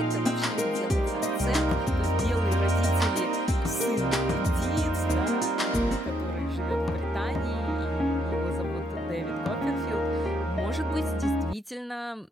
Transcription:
Already playing: analog synth bass A#2, harmonium F3 G#3 C4 D#4, synth drone G#3 D#4 F5 G5
0.10 open hi-hat, cabasa
0.25 nylon-string guitar C4, open hi-hat, cabasa
0.43 clap, open hi-hat, cabasa
0.58 nylon-string guitar A#4, cabasa
0.75 open hi-hat, cabasa
0.89 harmonium G3 A#3 C4 D#4 G4, synth drone C4 A#4 D#5, nylon-string guitar G4, kick, open hi-hat, cabasa
1.07 open hi-hat, cabasa
1.23 nylon-string guitar D#5, cabasa
1.38 analog synth bass C2, harmonium G3 A#3 C4 D#4, open hi-hat, cabasa
1.42 harmonium A#4
1.54 nylon-string guitar D#4, clap, open hi-hat, cabasa
1.71 low conga, cabasa
1.87 analog synth bass F2, nylon-string guitar C4, kick, cabasa
2.04 open hi-hat, cabasa
2.19 nylon-string guitar A#4, kick, open hi-hat, low conga, cabasa
2.37 cabasa
2.52 nylon-string guitar G4, cabasa
2.68 open hi-hat, cabasa
2.83 nylon-string guitar D#5, open hi-hat, cabasa
3.01 clap, cabasa
3.16 nylon-string guitar D#4, cabasa
3.33 open hi-hat, cabasa
3.47 harmonium G3 A#3 C4 G4, nylon-string guitar C4, synth drone C5, kick, open hi-hat, cabasa
3.65 open hi-hat, low conga, cabasa
3.80 nylon-string guitar A#4, cabasa
3.96 analog synth bass C2, harmonium G3 A#3 C4 D#4 A#4, open hi-hat, cabasa
4.12 nylon-string guitar G4, clap, open hi-hat, cabasa
4.29 open hi-hat, low conga, cabasa
4.45 analog synth bass F2, nylon-string guitar D#5, kick, cabasa
4.62 open hi-hat, cabasa
4.77 nylon-string guitar D#4, kick, open hi-hat, cabasa
4.94 open hi-hat, cabasa
5.09 analog synth bass D#2, nylon-string guitar D#4, cabasa
5.26 nylon-string guitar A#3, open hi-hat, cabasa
5.41 nylon-string guitar F4, open hi-hat, cabasa
5.59 clap, open hi-hat, cabasa
5.74 analog synth bass G1, nylon-string guitar A#3, kick, cabasa
5.91 nylon-string guitar C4, open hi-hat, cabasa
6.06 analog synth bass D#2, synth drone G#3 D#4 C#5 F5, harmonium A#3 C#4 D#4 G#4, nylon-string guitar D#4
6.38 nylon-string guitar C#4
6.54 harmonium F3 A#3 C#4 D#4 A#4
6.71 nylon-string guitar A#4
6.88 low conga
7.03 nylon-string guitar G4
7.35 nylon-string guitar D#5, low conga
7.67 nylon-string guitar D#4
8.00 nylon-string guitar C#4
8.32 nylon-string guitar A#4
8.64 harmonium F3 G#3 A#3 C#4 D#4, nylon-string guitar G4
8.97 nylon-string guitar D#5
9.12 harmonium F3 A#3 C#4 D#4 A#4
9.29 nylon-string guitar D#4
9.46 low conga
9.61 nylon-string guitar C#4
9.93 nylon-string guitar A#4
10.25 nylon-string guitar G4
10.58 nylon-string guitar D#5
10.90 nylon-string guitar D#4
11.21 harmonium F3 G#3 A#3 C#4 D#4, nylon-string guitar C#4, synth drone D#5

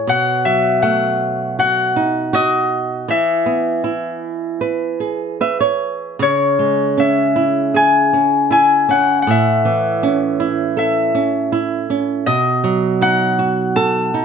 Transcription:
Already playing: harp C#5
0.07 nylon-string guitar B2, harp F#5
0.45 nylon-string guitar F#3, harp E5
0.82 nylon-string guitar A3, harp F#5
1.59 nylon-string guitar F#4, harp F#5
1.96 nylon-string guitar D#4
2.33 nylon-string guitar F#4, harp D#5
3.08 nylon-string guitar E3, harp E5
3.46 nylon-string guitar B3
3.84 nylon-string guitar E4
4.61 nylon-string guitar B4
5.00 nylon-string guitar G#4
5.41 nylon-string guitar B4 E5
5.60 nylon-string guitar C#5
6.19 nylon-string guitar C#3, harp C#5
6.59 nylon-string guitar G#3
6.97 nylon-string guitar C#4, harp E5
7.36 nylon-string guitar E4
7.74 nylon-string guitar G#4, harp G#5
8.13 nylon-string guitar C#4
8.51 nylon-string guitar E4, harp G#5
8.89 nylon-string guitar C#4, harp F#5
9.22 harp F#5
9.27 nylon-string guitar A2, harp E5
9.65 nylon-string guitar E3
10.03 nylon-string guitar C#4
10.40 nylon-string guitar E4
10.77 nylon-string guitar A4, harp E5
11.15 nylon-string guitar C#4
11.52 nylon-string guitar E4
11.90 nylon-string guitar C#4
12.26 nylon-string guitar B2, harp D#5
12.64 nylon-string guitar F#3
13.01 nylon-string guitar D#4, harp F#5
13.39 nylon-string guitar F#4
13.76 nylon-string guitar A4, harp A5
14.14 nylon-string guitar D#4

